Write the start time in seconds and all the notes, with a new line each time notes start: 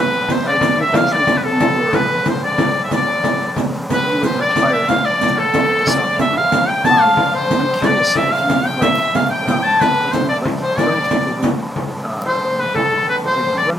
Already playing: B4 D5 F5 G5
0.00 B4
0.13 riq
0.28 C5, riq, frame drum
0.32 C5
0.42 D5 E5, frame drum
0.48 D5
0.61 D5, riq, frame drum
0.77 E5, frame drum
0.91 F5 G5, riq, frame drum
0.96 F5
1.11 D5, riq
1.27 riq, frame drum
1.37 B4
1.43 A4, frame drum
1.60 riq, frame drum
1.76 frame drum
1.93 B4, riq, frame drum
2.09 B4, riq
2.26 C5, riq, frame drum
2.42 D5, frame drum
2.58 riq, frame drum
2.75 frame drum
2.84 E5
2.91 D5, riq, frame drum
3.24 riq, frame drum
3.41 riq, frame drum
3.56 riq, frame drum
3.74 riq, frame drum
3.89 B4, riq, frame drum
4.06 B4, riq
4.23 C5, riq, frame drum
4.39 D5, frame drum
4.56 riq, frame drum
4.60 D5
4.73 E5, frame drum
4.88 F5, riq, frame drum
5.05 D5, riq
5.21 riq, frame drum
5.38 A4, frame drum
5.54 riq, frame drum
5.70 C5, frame drum
5.86 D5, riq, frame drum
6.03 D5, riq
6.16 E5 F5, riq, frame drum
6.21 E5
6.36 F5, frame drum
6.52 riq, frame drum
6.68 G5
6.84 A5, riq, frame drum
7.01 F5
7.17 D5, frame drum
7.34 C5
7.51 riq, frame drum
7.67 C5
7.82 D5, riq, frame drum
8.00 riq
8.16 E5, frame drum
8.32 F5, frame drum
8.48 F5, riq, frame drum
8.65 G5, frame drum
8.82 E5, riq, frame drum
8.99 E5
9.14 F5, riq, frame drum
9.30 G5, frame drum
9.48 G5, riq, frame drum
9.64 A5
9.81 B4, riq, frame drum
9.97 B4, riq
10.12 C5, riq, frame drum
10.25 D5 E5
10.30 D5, frame drum
10.45 frame drum
10.62 C5, frame drum
10.76 D5, riq, frame drum
11.11 riq, frame drum
11.27 riq, frame drum
11.43 riq, frame drum
11.76 frame drum
11.92 frame drum
12.25 C5, frame drum
12.42 C5, frame drum
12.59 B4
12.74 A4, frame drum
12.90 A4, frame drum
13.08 B4
13.24 C5, frame drum
13.41 C5, frame drum
13.56 D5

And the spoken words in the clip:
I you had mentioned that you were you had retired and kind of picked this up. Mm-hmm. Um, I'm curious if you like um, if you like run into people who uh, like run